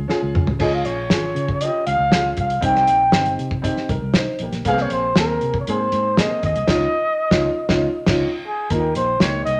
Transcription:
0.08 0.45 C#4 medium
0.08 0.45 F4 medium
0.08 0.46 G#4 medium
0.08 snare medium
0.22 0.33 C#2 medium
0.35 0.57 C#3 medium
0.35 mid tom medium
0.47 floor tom medium
0.59 0.82 C#2 loud
0.59 0.95 C#4 medium
0.59 0.96 F4 medium
0.59 0.96 G#4 loud
0.59 0.76 D#5 medium
0.59 kick loud
0.59 crash medium
0.74 0.87 F5 medium
0.85 1.07 A#1 medium
0.85 1.63 C#5 loud
0.85 closed hi-hat medium
1.10 1.33 G#1 medium
1.10 1.47 C#4 medium
1.10 1.47 F4 medium
1.10 1.47 G#4 medium
1.10 snare loud
1.10 closed hi-hat medium
1.35 1.68 C#3 loud
1.35 closed hi-hat medium
1.48 kick loud
1.61 1.97 C#4 medium
1.61 1.98 F4 medium
1.61 1.98 G4 medium
1.61 1.86 D#5 medium
1.61 closed hi-hat medium
1.87 1.98 C#2 medium
1.87 2.34 F5 loud
1.87 closed hi-hat medium
1.99 2.32 C#2 medium
2.10 2.47 C#4 medium
2.10 2.47 F4 medium
2.10 2.48 G#4 medium
2.10 snare loud
2.10 closed hi-hat medium
2.37 2.59 C2 medium
2.37 2.62 F5 medium
2.37 kick loud
2.37 closed hi-hat medium
2.50 closed hi-hat medium
2.61 2.84 C2 loud
2.61 2.98 C4 medium
2.61 2.98 D#4 medium
2.61 2.99 G4 loud
2.61 3.36 G5 loud
2.61 kick loud
2.61 closed hi-hat medium
2.76 snare soft
2.87 3.10 A#1 loud
2.87 closed hi-hat medium
3.12 3.36 G1 medium
3.12 3.49 C4 medium
3.12 3.49 D#4 medium
3.12 3.50 G4 medium
3.12 snare loud
3.12 closed hi-hat medium
3.26 closed hi-hat soft
3.39 3.72 C3 loud
3.39 closed hi-hat medium
3.51 kick loud
3.62 3.88 C4 medium
3.62 3.89 D#4 medium
3.62 3.89 G4 loud
3.62 kick medium
3.62 closed hi-hat medium
3.77 snare soft
3.89 4.00 C2 medium
3.89 4.14 A#4 medium
3.89 kick loud
3.89 closed hi-hat medium
4.02 4.24 C2 loud
4.14 4.39 D#4 medium
4.14 4.39 C5 medium
4.14 snare loud
4.14 closed hi-hat medium
4.39 4.51 A#1 medium
4.39 4.89 G4 medium
4.39 closed hi-hat medium
4.43 4.64 A#3 medium
4.52 4.64 A#1 medium
4.52 snare soft
4.52 closed hi-hat medium
4.65 4.87 C2 loud
4.65 5.01 A#3 medium
4.65 4.72 B3 medium
4.65 5.03 G#4 loud
4.65 4.84 F5 loud
4.65 kick loud
4.65 closed hi-hat medium
4.73 5.05 C4 medium
4.77 snare soft
4.82 4.95 C#5 medium
4.90 5.12 A#1 medium
4.90 5.17 C5 loud
4.90 closed hi-hat medium
5.15 5.38 D#2 medium
5.15 5.52 A#3 medium
5.15 5.52 C4 medium
5.15 5.52 G#4 medium
5.15 5.58 A#4 loud
5.15 snare loud
5.15 closed hi-hat medium
5.41 5.64 C3 loud
5.41 closed hi-hat medium
5.54 kick loud
5.60 5.71 C#5 medium
5.67 5.89 G#2 medium
5.67 6.04 A#3 medium
5.67 6.04 C4 medium
5.67 6.04 G#4 medium
5.67 6.22 C5 loud
5.67 closed hi-hat medium
5.92 6.25 G#2 medium
5.92 closed hi-hat medium
6.17 6.54 A#3 medium
6.17 6.54 C4 medium
6.17 6.54 G#4 medium
6.17 6.44 D#5 medium
6.17 snare loud
6.17 closed hi-hat medium
6.43 6.54 D#2 medium
6.43 8.17 D#5 loud
6.43 kick loud
6.43 closed hi-hat medium
6.56 6.67 C2 medium
6.56 closed hi-hat medium
6.67 6.85 C#2 loud
6.67 6.85 C#4 medium
6.67 6.86 D#4 loud
6.67 6.86 F4 loud
6.67 kick loud
6.67 snare loud
6.67 crash medium
7.30 7.49 C#2 medium
7.30 7.48 C#4 loud
7.30 7.48 D#4 loud
7.30 7.49 F4 loud
7.30 kick loud
7.30 snare loud
7.69 7.86 C#2 loud
7.69 7.86 C#4 medium
7.69 7.87 D#4 medium
7.69 7.88 F4 loud
7.69 kick loud
7.69 snare loud
8.06 8.24 C#2 loud
8.06 8.25 C#4 medium
8.06 8.25 D#4 loud
8.06 8.26 F4 medium
8.06 kick loud
8.06 snare loud
8.06 crash medium
8.47 8.73 G#4 medium
8.70 8.93 D#2 medium
8.70 9.07 A#3 medium
8.70 9.08 D#4 medium
8.70 8.78 F4 medium
8.70 8.96 A#4 medium
8.70 kick loud
8.70 closed hi-hat medium
8.79 9.11 G4 medium
8.95 9.18 A#1 medium
8.95 9.23 C5 loud
8.95 closed hi-hat medium
9.20 9.43 C#2 medium
9.20 9.58 A#3 medium
9.20 9.58 D#4 medium
9.20 9.59 G4 medium
9.20 9.44 C#5 loud
9.20 snare loud
9.20 closed hi-hat medium
9.44 9.60 C2 loud
9.44 9.60 D#5 loud
9.44 closed hi-hat medium

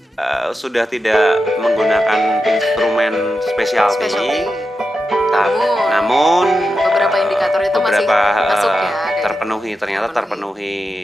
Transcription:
1.13 1.44 A4 medium
1.13 1.45 A4 medium
1.13 1.46 D5 medium
1.13 1.46 F#5 medium
1.45 1.63 A4 soft
1.45 1.63 B4 medium
1.45 1.63 D5 medium
1.45 1.62 F#5 medium
1.62 1.79 D5 medium
1.62 1.78 D5 soft
1.62 1.79 F#5 soft
1.78 2.10 A4 soft
1.78 2.11 D5 soft
1.78 2.11 E5 medium
1.78 2.12 F#5 medium
2.11 2.29 A4 soft
2.11 2.29 D5 medium
2.11 2.43 F#5 medium
2.11 2.28 F#5 medium
2.29 2.45 D5 soft
2.29 2.45 F#5 soft
2.43 2.78 A4 medium
2.43 2.79 D5 medium
2.43 2.62 E5 medium
2.43 2.79 F#5 medium
2.61 2.78 D5 medium
2.78 2.96 A4 medium
2.78 3.13 D5 medium
2.78 2.96 D5 soft
2.78 2.94 F#5 medium
2.95 3.12 D5 soft
2.95 3.12 F#5 soft
3.12 4.77 B4 medium
3.12 3.45 B4 medium
3.12 3.46 D5 medium
3.12 3.46 F#5 medium
3.47 3.62 B4 medium
3.47 3.63 D5 soft
3.47 3.61 F#5 medium
3.62 3.78 D5 soft
3.62 3.79 F#5 soft
3.79 4.11 B4 medium
3.79 4.11 D5 medium
3.79 4.12 F#5 medium
4.12 4.28 B4 medium
4.12 4.29 D5 medium
4.12 4.28 F#5 medium
4.29 4.45 D5 soft
4.29 4.45 F#5 medium
4.46 4.78 B4 medium
4.46 4.79 D5 medium
4.46 4.79 F#5 medium
4.79 4.95 B4 medium
4.79 4.95 D5 medium
4.79 4.93 F#5 medium
4.94 5.11 D5 soft
4.94 5.11 F#5 soft
5.10 5.44 G4 medium
5.10 5.45 A4 medium
5.10 5.43 B4 medium
5.10 5.43 D5 medium
5.10 5.42 G5 medium
5.10 5.43 B5 medium
5.43 5.61 B4 medium
5.43 5.60 B4 soft
5.43 5.59 D5 medium
5.43 5.60 G5 soft
5.43 5.59 B5 medium
5.60 5.75 B4 soft
5.60 5.75 D5 medium
5.60 5.76 D5 soft
5.60 5.77 B5 soft
5.76 6.07 B4 medium
5.76 6.07 D5 soft
5.76 6.07 E5 medium
5.76 6.07 G5 soft
5.76 6.08 B5 medium
6.08 6.25 B4 medium
6.08 6.24 D5 medium
6.08 6.41 F#5 medium
6.08 6.25 G5 medium
6.08 6.23 B5 medium
6.24 6.41 B4 soft
6.24 6.41 D5 soft
6.24 6.42 B5 soft
6.42 6.75 G4 medium
6.42 6.75 B4 medium
6.42 6.75 D5 medium
6.42 6.62 F#5 medium
6.42 6.75 G5 medium
6.42 6.76 B5 medium
6.60 6.76 G5 medium
6.76 6.92 B4 medium
6.76 6.92 D5 medium
6.76 7.07 E5 medium
6.76 6.93 G5 soft
6.76 6.91 B5 medium
6.92 7.07 B4 soft
6.92 7.08 D5 soft
6.92 7.09 B5 soft
7.08 7.40 B4 soft
7.08 7.41 D5 medium
7.08 8.71 D5 medium
7.08 7.41 F#5 medium
7.41 7.58 B4 medium
7.41 7.58 D5 medium
7.41 7.57 F#5 medium
7.58 7.73 D5 soft
7.58 7.73 F#5 soft
7.73 8.06 B4 medium
7.73 8.07 D5 medium
7.73 8.08 F#5 medium
8.07 8.24 B4 medium
8.07 8.23 D5 medium
8.07 8.22 F#5 medium
8.23 8.39 D5 soft
8.23 8.40 F#5 medium
8.40 8.71 B4 medium
8.40 8.72 D5 medium
8.40 8.72 F#5 medium
8.72 8.90 B4 medium
8.72 8.89 D5 medium
8.72 8.88 F#5 medium
8.89 9.05 D5 soft
8.89 9.06 F#5 soft
9.04 9.32 B4 medium
9.04 9.33 D5 medium
9.04 9.38 D5 medium
9.04 9.33 F#5 medium

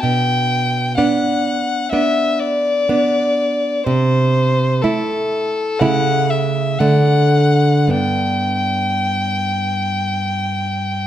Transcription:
0.02 0.95 B2 soft
0.02 0.95 G5 medium
0.97 1.88 B3 soft
0.97 1.89 D4 soft
0.97 1.90 F#5 medium
1.91 2.85 B3 soft
1.91 2.86 D4 soft
1.91 2.41 E5 medium
2.39 3.85 D5 medium
2.89 3.82 B3 soft
2.89 3.83 D4 soft
3.86 4.80 C3 soft
3.86 4.83 C5 medium
4.82 5.77 A3 soft
4.82 5.77 E4 soft
4.82 5.81 A4 medium
5.80 6.77 C#3 soft
5.80 6.76 A3 soft
5.80 6.77 E4 soft
5.80 6.31 F#5 medium
6.30 6.80 E5 medium
6.79 7.88 D3 medium
6.79 7.87 A3 soft
6.79 7.87 D4 soft
6.79 7.91 F#5 medium
7.87 11.06 G2 soft
7.87 11.06 B3 soft
7.87 11.06 D4 soft
7.87 11.06 G5 medium

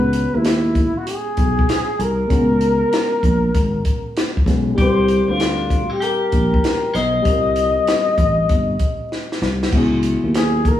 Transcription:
0.00 0.25 C#2 medium
0.00 2.25 G#3 medium
0.00 2.28 B3 medium
0.00 2.26 C#4 medium
0.00 2.27 F#4 medium
0.00 0.37 B4 medium
0.13 closed hi-hat medium
0.35 0.86 D#2 medium
0.35 0.99 E4 medium
0.45 snare loud
0.45 closed hi-hat medium
0.75 kick medium
0.75 closed hi-hat medium
0.97 1.07 F#4 medium
1.07 2.03 G#4 medium
1.07 closed hi-hat medium
1.37 1.63 B1 medium
1.37 kick medium
1.37 closed hi-hat medium
1.59 kick medium
1.69 snare medium
1.69 closed hi-hat medium
1.99 2.25 C2 medium
1.99 4.48 A#4 medium
1.99 closed hi-hat medium
2.27 2.82 C#2 medium
2.27 4.41 G#3 medium
2.27 4.42 C#4 medium
2.27 kick medium
2.27 closed hi-hat medium
2.32 4.45 B3 medium
2.32 4.43 F#4 medium
2.61 closed hi-hat medium
2.93 snare loud
2.93 closed hi-hat medium
3.23 3.49 A#1 medium
3.23 kick medium
3.23 closed hi-hat medium
3.55 3.80 G#1 medium
3.55 kick medium
3.55 closed hi-hat medium
3.85 kick medium
3.85 closed hi-hat medium
4.17 snare loud
4.17 closed hi-hat medium
4.37 kick medium
4.45 4.72 B1 medium
4.45 4.77 G#3 medium
4.45 4.78 C#4 medium
4.45 4.78 F#4 medium
4.45 4.79 B4 medium
4.45 kick medium
4.45 snare soft
4.45 closed hi-hat medium
4.75 5.20 C2 medium
4.75 7.20 G3 medium
4.75 7.21 C4 medium
4.75 5.28 G4 medium
4.75 kick loud
4.75 closed hi-hat medium
4.79 7.22 F4 medium
4.79 7.23 A#4 medium
4.79 5.32 C5 medium
5.08 closed hi-hat medium
5.28 5.80 D2 medium
5.28 5.90 D4 medium
5.28 5.94 F4 medium
5.40 snare loud
5.40 closed hi-hat loud
5.70 kick medium
5.70 closed hi-hat medium
5.90 6.01 D#4 medium
5.90 6.04 G4 medium
6.00 6.93 G4 medium
6.00 6.97 A#4 medium
6.00 closed hi-hat medium
6.32 6.58 A#1 medium
6.32 kick medium
6.32 closed hi-hat medium
6.54 kick medium
6.64 snare loud
6.64 closed hi-hat medium
6.93 7.20 B1 medium
6.93 9.41 C5 medium
6.93 9.42 D#5 loud
6.93 snare soft
6.93 closed hi-hat medium
7.22 7.77 C2 medium
7.22 9.67 G3 medium
7.22 9.68 C4 medium
7.22 kick medium
7.22 closed hi-hat medium
7.26 9.69 F4 medium
7.26 9.70 A#4 medium
7.56 closed hi-hat medium
7.88 snare loud
7.88 closed hi-hat loud
8.18 8.44 A1 medium
8.18 kick medium
8.18 closed hi-hat medium
8.49 8.75 G1 loud
8.49 kick medium
8.49 closed hi-hat medium
8.79 kick medium
8.79 closed hi-hat medium
9.12 snare medium
9.32 snare medium
9.42 9.67 C2 medium
9.42 snare medium
9.63 snare medium
9.69 10.15 C#2 loud
9.69 10.79 F#3 medium
9.69 10.79 B3 medium
9.69 kick loud
9.69 crash medium
9.74 10.79 E4 medium
9.74 10.79 G#4 medium
10.03 closed hi-hat medium
10.24 10.75 D#2 medium
10.34 10.69 G#4 loud
10.34 snare loud
10.34 closed hi-hat loud
10.65 10.79 A#4 medium
10.65 kick medium
10.65 closed hi-hat medium

